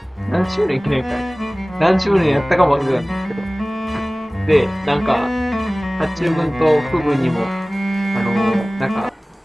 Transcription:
0, 0, Header, 1, 2, 480
1, 0, Start_track
1, 0, Key_signature, 1, "major"
1, 0, Tempo, 716846
1, 100, Time_signature, 3, 2, 24, 8
1, 577, Tempo, 689655
1, 3457, Tempo, 674916
1, 6367, End_track
2, 0, Start_track
2, 0, Title_t, "Cello"
2, 0, Program_c, 0, 42
2, 109, Note_on_c, 0, 43, 63
2, 222, Note_on_c, 0, 54, 56
2, 225, Note_off_c, 0, 43, 0
2, 460, Note_off_c, 0, 54, 0
2, 465, Note_on_c, 0, 55, 53
2, 571, Note_on_c, 0, 57, 65
2, 577, Note_off_c, 0, 55, 0
2, 682, Note_on_c, 0, 59, 56
2, 694, Note_off_c, 0, 57, 0
2, 921, Note_off_c, 0, 59, 0
2, 935, Note_on_c, 0, 57, 51
2, 1050, Note_off_c, 0, 57, 0
2, 1052, Note_on_c, 0, 55, 57
2, 1158, Note_on_c, 0, 54, 56
2, 1167, Note_off_c, 0, 55, 0
2, 1397, Note_off_c, 0, 54, 0
2, 1400, Note_on_c, 0, 52, 52
2, 1515, Note_on_c, 0, 45, 61
2, 1523, Note_off_c, 0, 52, 0
2, 1629, Note_on_c, 0, 48, 55
2, 1638, Note_off_c, 0, 45, 0
2, 1878, Note_off_c, 0, 48, 0
2, 1880, Note_on_c, 0, 50, 54
2, 1996, Note_on_c, 0, 52, 65
2, 2003, Note_off_c, 0, 50, 0
2, 2047, Note_off_c, 0, 52, 0
2, 2125, Note_on_c, 0, 54, 55
2, 2237, Note_on_c, 0, 55, 57
2, 2244, Note_off_c, 0, 54, 0
2, 2482, Note_off_c, 0, 55, 0
2, 2482, Note_on_c, 0, 57, 63
2, 2972, Note_off_c, 0, 57, 0
2, 2978, Note_on_c, 0, 43, 75
2, 3097, Note_off_c, 0, 43, 0
2, 3109, Note_on_c, 0, 54, 64
2, 3343, Note_off_c, 0, 54, 0
2, 3350, Note_on_c, 0, 55, 62
2, 3461, Note_on_c, 0, 57, 74
2, 3462, Note_off_c, 0, 55, 0
2, 3569, Note_on_c, 0, 59, 72
2, 3579, Note_off_c, 0, 57, 0
2, 3813, Note_off_c, 0, 59, 0
2, 3827, Note_on_c, 0, 57, 62
2, 3940, Note_on_c, 0, 55, 70
2, 3942, Note_off_c, 0, 57, 0
2, 4043, Note_on_c, 0, 54, 63
2, 4059, Note_off_c, 0, 55, 0
2, 4283, Note_on_c, 0, 52, 67
2, 4290, Note_off_c, 0, 54, 0
2, 4402, Note_on_c, 0, 50, 75
2, 4406, Note_off_c, 0, 52, 0
2, 4527, Note_off_c, 0, 50, 0
2, 4527, Note_on_c, 0, 47, 70
2, 4766, Note_off_c, 0, 47, 0
2, 4772, Note_on_c, 0, 48, 71
2, 4880, Note_on_c, 0, 50, 84
2, 4893, Note_off_c, 0, 48, 0
2, 5008, Note_off_c, 0, 50, 0
2, 5010, Note_on_c, 0, 52, 72
2, 5120, Note_on_c, 0, 54, 68
2, 5130, Note_off_c, 0, 52, 0
2, 5362, Note_off_c, 0, 54, 0
2, 5364, Note_on_c, 0, 55, 82
2, 5839, Note_off_c, 0, 55, 0
2, 5847, Note_on_c, 0, 57, 91
2, 5968, Note_on_c, 0, 55, 71
2, 5971, Note_off_c, 0, 57, 0
2, 6213, Note_off_c, 0, 55, 0
2, 6216, Note_on_c, 0, 57, 68
2, 6329, Note_on_c, 0, 59, 83
2, 6337, Note_off_c, 0, 57, 0
2, 6367, Note_off_c, 0, 59, 0
2, 6367, End_track
0, 0, End_of_file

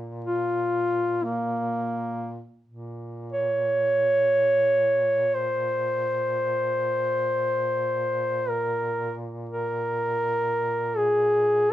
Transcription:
0, 0, Header, 1, 3, 480
1, 0, Start_track
1, 0, Key_signature, -5, "minor"
1, 0, Tempo, 500000
1, 11256, End_track
2, 0, Start_track
2, 0, Title_t, "Duduk"
2, 0, Program_c, 0, 69
2, 234, Note_on_c, 0, 65, 80
2, 1191, Note_on_c, 0, 58, 67
2, 1205, Note_off_c, 0, 65, 0
2, 2329, Note_off_c, 0, 58, 0
2, 3194, Note_on_c, 0, 73, 80
2, 5130, Note_on_c, 0, 72, 76
2, 5144, Note_off_c, 0, 73, 0
2, 8155, Note_on_c, 0, 70, 70
2, 8169, Note_off_c, 0, 72, 0
2, 8803, Note_off_c, 0, 70, 0
2, 9115, Note_on_c, 0, 70, 77
2, 10533, Note_on_c, 0, 68, 70
2, 10547, Note_off_c, 0, 70, 0
2, 11255, Note_off_c, 0, 68, 0
2, 11256, End_track
3, 0, Start_track
3, 0, Title_t, "Duduk"
3, 0, Program_c, 1, 69
3, 0, Note_on_c, 1, 46, 38
3, 2396, Note_off_c, 1, 46, 0
3, 2560, Note_on_c, 1, 46, 41
3, 11256, Note_off_c, 1, 46, 0
3, 11256, End_track
0, 0, End_of_file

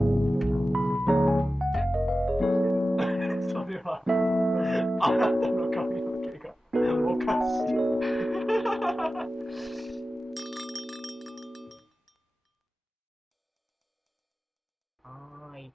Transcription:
0, 0, Header, 1, 4, 480
1, 0, Start_track
1, 0, Tempo, 666667
1, 1734, Time_signature, 4, 2, 24, 8
1, 9420, End_track
2, 0, Start_track
2, 0, Title_t, "Tine electric piano"
2, 0, Program_c, 0, 4
2, 0, Note_on_c, 0, 49, 75
2, 0, Note_on_c, 0, 54, 75
2, 0, Note_on_c, 0, 59, 75
2, 0, Note_on_c, 0, 64, 73
2, 0, Note_on_c, 0, 68, 85
2, 537, Note_on_c, 0, 83, 72
2, 667, Note_off_c, 0, 49, 0
2, 670, Note_off_c, 0, 54, 0
2, 673, Note_off_c, 0, 59, 0
2, 675, Note_off_c, 0, 64, 0
2, 679, Note_off_c, 0, 68, 0
2, 759, Note_off_c, 0, 83, 0
2, 769, Note_on_c, 0, 53, 94
2, 774, Note_on_c, 0, 58, 85
2, 778, Note_on_c, 0, 63, 77
2, 779, Note_on_c, 0, 82, 70
2, 782, Note_on_c, 0, 68, 82
2, 788, Note_on_c, 0, 73, 100
2, 908, Note_off_c, 0, 82, 0
2, 920, Note_on_c, 0, 80, 62
2, 986, Note_off_c, 0, 53, 0
2, 989, Note_off_c, 0, 58, 0
2, 991, Note_off_c, 0, 63, 0
2, 993, Note_off_c, 0, 68, 0
2, 996, Note_off_c, 0, 73, 0
2, 1009, Note_off_c, 0, 80, 0
2, 1159, Note_on_c, 0, 78, 60
2, 1249, Note_off_c, 0, 78, 0
2, 1258, Note_on_c, 0, 77, 66
2, 1388, Note_off_c, 0, 77, 0
2, 1397, Note_on_c, 0, 75, 61
2, 1402, Note_on_c, 0, 70, 45
2, 1493, Note_off_c, 0, 70, 0
2, 1498, Note_on_c, 0, 77, 58
2, 1501, Note_on_c, 0, 71, 49
2, 1631, Note_off_c, 0, 77, 0
2, 1632, Note_off_c, 0, 71, 0
2, 1639, Note_on_c, 0, 73, 60
2, 1646, Note_on_c, 0, 68, 51
2, 1712, Note_off_c, 0, 75, 0
2, 1727, Note_on_c, 0, 54, 74
2, 1733, Note_on_c, 0, 59, 72
2, 1737, Note_on_c, 0, 64, 68
2, 1738, Note_off_c, 0, 73, 0
2, 1743, Note_on_c, 0, 69, 63
2, 1747, Note_on_c, 0, 73, 85
2, 1869, Note_off_c, 0, 68, 0
2, 2589, Note_off_c, 0, 54, 0
2, 2592, Note_off_c, 0, 59, 0
2, 2594, Note_off_c, 0, 64, 0
2, 2597, Note_off_c, 0, 69, 0
2, 2599, Note_off_c, 0, 73, 0
2, 2926, Note_on_c, 0, 54, 77
2, 2930, Note_on_c, 0, 59, 75
2, 2935, Note_on_c, 0, 64, 70
2, 2941, Note_on_c, 0, 69, 72
2, 2946, Note_on_c, 0, 76, 95
2, 3574, Note_off_c, 0, 54, 0
2, 3577, Note_off_c, 0, 59, 0
2, 3579, Note_off_c, 0, 64, 0
2, 3582, Note_off_c, 0, 69, 0
2, 3584, Note_off_c, 0, 76, 0
2, 3647, Note_on_c, 0, 59, 70
2, 3651, Note_on_c, 0, 63, 69
2, 3658, Note_on_c, 0, 66, 65
2, 3662, Note_on_c, 0, 69, 65
2, 3667, Note_on_c, 0, 73, 88
2, 4509, Note_off_c, 0, 59, 0
2, 4511, Note_off_c, 0, 63, 0
2, 4514, Note_off_c, 0, 66, 0
2, 4516, Note_off_c, 0, 69, 0
2, 4519, Note_off_c, 0, 73, 0
2, 4847, Note_on_c, 0, 59, 84
2, 4850, Note_on_c, 0, 63, 72
2, 4855, Note_on_c, 0, 66, 69
2, 4861, Note_on_c, 0, 69, 72
2, 4864, Note_on_c, 0, 71, 88
2, 5098, Note_off_c, 0, 69, 0
2, 5099, Note_off_c, 0, 71, 0
2, 5236, Note_on_c, 0, 81, 51
2, 5241, Note_on_c, 0, 75, 46
2, 5329, Note_off_c, 0, 81, 0
2, 5331, Note_on_c, 0, 78, 57
2, 5332, Note_off_c, 0, 75, 0
2, 5335, Note_on_c, 0, 73, 44
2, 5467, Note_off_c, 0, 78, 0
2, 5469, Note_off_c, 0, 73, 0
2, 5469, Note_on_c, 0, 75, 58
2, 5476, Note_on_c, 0, 69, 44
2, 5495, Note_off_c, 0, 59, 0
2, 5497, Note_off_c, 0, 63, 0
2, 5499, Note_off_c, 0, 66, 0
2, 5530, Note_on_c, 0, 59, 65
2, 5548, Note_on_c, 0, 63, 61
2, 5568, Note_on_c, 0, 66, 58
2, 5579, Note_off_c, 0, 69, 0
2, 5587, Note_on_c, 0, 69, 56
2, 5606, Note_on_c, 0, 73, 72
2, 5700, Note_off_c, 0, 75, 0
2, 8388, Note_off_c, 0, 59, 0
2, 8407, Note_off_c, 0, 63, 0
2, 8426, Note_off_c, 0, 66, 0
2, 8446, Note_off_c, 0, 69, 0
2, 8464, Note_off_c, 0, 73, 0
2, 9420, End_track
3, 0, Start_track
3, 0, Title_t, "Upright bass"
3, 0, Program_c, 1, 32
3, 0, Note_on_c, 1, 32, 95
3, 175, Note_off_c, 1, 32, 0
3, 293, Note_on_c, 1, 35, 83
3, 772, Note_off_c, 1, 35, 0
3, 772, Note_on_c, 1, 37, 84
3, 1229, Note_off_c, 1, 37, 0
3, 1253, Note_on_c, 1, 29, 72
3, 1709, Note_off_c, 1, 29, 0
3, 9420, End_track
4, 0, Start_track
4, 0, Title_t, "Muted upright bass strokes"
4, 197, Note_on_c, 9, 29, 42
4, 269, Note_off_c, 9, 29, 0
4, 9420, End_track
0, 0, End_of_file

